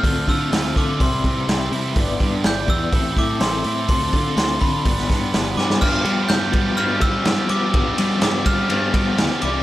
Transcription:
<<
  \new Staff \with { instrumentName = "Glockenspiel" } { \time 4/4 \key g \mixolydian \tempo 4 = 124 f'''8 e'''4 d'''8 c'''4. r8 | r4 g'''8 e'''4 d'''8 c'''4 | c'''4 c'''8 b''2 d'''8 | f'''4 g'''4 f'''8 e'''4 d'''8~ |
d'''4 d'''8 f'''2 d'''8 | }
  \new Staff \with { instrumentName = "Distorted electric guitar" } { \time 4/4 \key g \mixolydian <d a d' f'>8 <a d' f'>8 <d a d' f'>8 <a d' f'>8 <c e g c' e'>4 <e g c' e'>8 <g c' e'>8 | <g, d g b d' g'>8 <g b d' g'>8 <g b d' g'>8 <g b d' g'>8 <a, e c' e' a'>4 <e c' e' a'>8 <c' e' a'>8 | <d d' f' a'>8 <d' f' a'>8 <d d' f' a'>8 <d' f' a'>8 <g b d' b'>4 <g b d' b'>8 <b d' b'>8 | <g b d' g'>8 <g b d' g'>8 <g b d' g'>8 <g b d' g'>8 <g b d' g'>8 <g b d' g'>8 <g b d' g'>8 <g b d' g'>8 |
<g b d' g'>8 <g b d' g'>8 <g b d' g'>8 <g b d' g'>8 <g b d' g'>8 <g b d' g'>8 <g b d' g'>8 <c e g e' g'>8 | }
  \new Staff \with { instrumentName = "Clean electric guitar" } { \time 4/4 \key g \mixolydian <d a c' f' a'>8 <c' f' a'>8 <a c' f' a'>4 <c g c' e' g'>8 <c' e' g'>8 <c g c' e' g'>8 <c' e' g'>8 | <g b e' b' d''>8 <e' b' d''>8 <b e' b' d''>4 <a c' e' a'>8 <c' e' a'>8 <a c' e' a'>8 <c' e' a'>8 | <d a c' f' a'>8 <c' f' a'>8 <a c' f' a'>4 <g b d' g'>8 <b d' g'>8 <g b d' g'>8 <b d' g'>8 | <g, d f b f'>8 <g, d f b f'>8 <g, d f b f'>8 <g, d f b f'>8 <g, d f b f'>8 <g, d f b f'>8 <g, d f b f'>8 <g, d f b f'>8 |
<g, d f b f'>8 <g, d f b f'>8 <g, d f b f'>8 <g, d f b f'>8 <g, d f b f'>8 <g, d f b f'>8 <g, d f b f'>8 <c e g d' e'>8 | }
  \new Staff \with { instrumentName = "Picked electric bass" } { \clef bass \time 4/4 \key g \mixolydian d,8 d8 d,8 d8 c,8 c8 c,8 c8 | g,,8 g,8 g,,8 e,8 a,,8 a,8 a,,8 a,8 | d,8 d8 d,8 d8 g,,8 g,8 g,,8 g,8 | g,8 g8 g,8 g8 g,8 g8 g,16 r16 g8 |
g,8 g8 g,8 g8 g,8 g8 d,16 r16 c,8 | }
  \new DrumStaff \with { instrumentName = "Drums" } \drummode { \time 4/4 <hho bd>8 <hho bd>8 <hho sn>8 <hho bd>8 <hho bd>8 <hho bd>8 <hho sn>8 hho8 | <hho bd>8 <hho bd>8 <hho sn>8 <hho bd>8 <hho bd>8 <hho bd>8 <hho sn>8 hho8 | <hho bd>8 <hho bd>8 <hho sn>8 <hho bd>8 <hho bd>16 sn16 <hho bd sn>8 <hho sn>8 sn16 sn16 | <cymc bd>8 cymr8 <cymr sn>8 <bd cymr>8 cymr8 <bd cymr>8 <cymr sn>8 cymr8 |
<bd cymr>8 cymr8 <cymr sn>8 <bd cymr>8 cymr8 <bd cymr>8 <cymr sn>8 cymr8 | }
>>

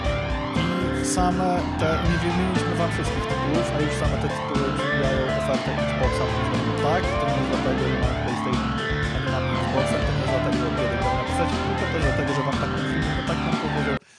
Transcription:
<<
  \new Staff \with { instrumentName = "Electric slide guitar" } { \time 4/4 \key d \minor \tempo 4 = 120 d''4 c''2~ c''8 r8 | r4 a'4 b'8 c''8 d''4 | r8 c''4 d''4 e''4 d''8 | c''2 d''2~ |
d''8 r2 c''4 d''8~ | d''8 e''4 d''8 c''2 | d''2~ d''8 r4. | }
  \new Staff \with { instrumentName = "Overdriven electric guitar" } { \clef bass \time 4/4 \key d \minor <g, d g c' d' g'>2.~ <g, d g c' d' g'>8 <g, d g c' d' g'>8 | d,8 a,8 d8 a8 f'8 c'8 d8 a8 | d,8 a,8 d8 a8 f'8 c'8 d8 a8 | d,8 a,8 d8 a8 f'8 c'8 d8 a8 |
d,8 a,8 d8 a8 f'8 c'8 d8 a8 | g,8 d8 g8 c'8 g'8 d'8 g8 c'8 | g,8 d8 g8 c'8 g'8 d'8 g8 c'8 | }
  \new Staff \with { instrumentName = "Picked electric bass" } { \clef bass \time 4/4 \key d \minor d,,8 r8 d,,16 r16 d,,8 r8 d,16 r16 e,,8 d,,8 | d,,4 a,,8. d,,8 r16 c,8. c,8. | d,,8 r8 c,8 r16 d,8 r16 d,8 r16 d,8. | d,,4 a,,8. d,,8 r16 c,8. c,8. |
d,,8 r8 c,8 r16 d,8 r16 f,,8 e,,8 d,,8 | d,,4 d,8. d,,8 r16 e,,8. e,,8. | d,,8 r8 e,,8 r16 d,8 r16 d,8 r16 d,8. | }
  \new DrumStaff \with { instrumentName = "Drums" } \drummode { \time 4/4 <hh bd>8 <hh bd>8 <hh sn>16 sn16 hh8 hh16 bd16 hh8 sn8 toml16 tomfh16 | <cymc bd>8 hh8 <hh sn>8 hh8 <hh bd>16 bd16 hh8 <hh sn>8 hh8 | <hh bd>8 hh8 <hh sn>8 hh8 <hh bd>16 bd16 hh8 <hh sn>8 hh8 | <cymc bd>8 hh8 <hh sn>8 hh16 sn16 <hh bd>16 bd16 hh16 sn16 <hh sn>8 hh8 |
<hh bd>8 hh8 <hh sn>8 hh16 bd16 <hh bd>16 bd16 hh8 sn16 sn16 sn16 sn16 | <cymc bd>8 hh8 <hh sn>8 hh8 <hh bd>16 bd16 hh8 <hh sn>8 hh8 | <hh bd>8 hh8 <hh sn>8 hh8 <hh bd>16 bd16 hh16 sn16 <hh sn>8 hh8 | }
>>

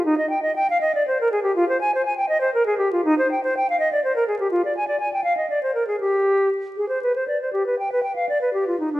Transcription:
\new Staff \with { instrumentName = "Flute" } { \time 12/8 \key g \phrygian \tempo 4. = 80 ees'16 ees''16 g''16 ees''16 g''16 f''16 ees''16 d''16 c''16 bes'16 aes'16 g'16 f'16 c''16 aes''16 c''16 aes''16 g''16 ees''16 c''16 bes'16 aes'16 g'16 f'16 | ees'16 c''16 g''16 c''16 g''16 f''16 ees''16 d''16 c''16 bes'16 aes'16 g'16 f'16 d''16 aes''16 d''16 aes''16 g''16 f''16 ees''16 d''16 c''16 bes'16 aes'16 | g'4. aes'16 c''16 b'16 c''16 d''16 c''16 g'16 b'16 g''16 b'16 g''16 f''16 d''16 b'16 g'16 f'16 ees'16 d'16 | }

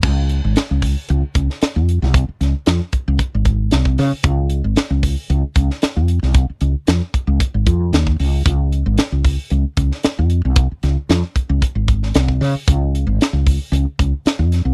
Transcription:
<<
  \new Staff \with { instrumentName = "Fretless electric bass" } { \clef bass \time 4/4 \key des \major \tempo 4 = 114 des,8. aes,,16 r16 des,8 r16 des,16 r16 des,16 r8 f,8 c,16~ | c,16 r16 des,16 r16 f,16 r8 des,16 r16 aes,,8. c,8 des16 r16 | des,8. aes,,16 r16 des,8 r16 des,16 r16 des,16 r8 f,8 c,16~ | c,16 r16 des,16 r16 f,16 r8 des,16 r16 aes,,16 f,8 ees,8 des,8 |
des,8. aes,,16 r16 des,8 r16 des,16 r16 des,16 r8 f,8 c,16~ | c,16 r16 des,16 r16 f,16 r8 des,16 r16 aes,,8. c,8 des16 r16 | des,8. aes,,16 r16 des,8 r16 des,16 r16 des,16 r8 f,8 c,16 | }
  \new DrumStaff \with { instrumentName = "Drums" } \drummode { \time 4/4 <cymc bd>8 hh8 <hh sn>8 <hho bd>8 hh8 <hh bd>16 sn16 <hh sn>8 hh16 sn16 | <hh bd>8 <hh sn>8 <hh sn>8 <hh bd>8 <hh bd>8 <hh bd>8 <hh sn>16 bd16 <hho sn>8 | <hh bd>8 hh8 <hh sn>8 <hho bd>8 hh8 <hh bd>16 sn16 <hh sn>8 hh16 sn16 | <hh bd>8 hh8 <hh sn>8 <hh bd>8 <hh bd>8 <hh bd>8 <hh sn>16 bd16 hho8 |
<hh bd>8 hh8 <hh sn>8 <hho bd>8 hh8 <hh bd>16 sn16 <hh sn>8 hh8 | <hh bd>8 <hh sn>8 <hh sn>8 <hh bd>8 <hh bd>8 <hh bd>16 sn16 <hh sn>16 bd16 <hho sn>8 | <hh bd>8 hh8 <hh sn>8 <hho bd>8 hh8 <hh bd>8 <hh sn>8 <hh sn>8 | }
>>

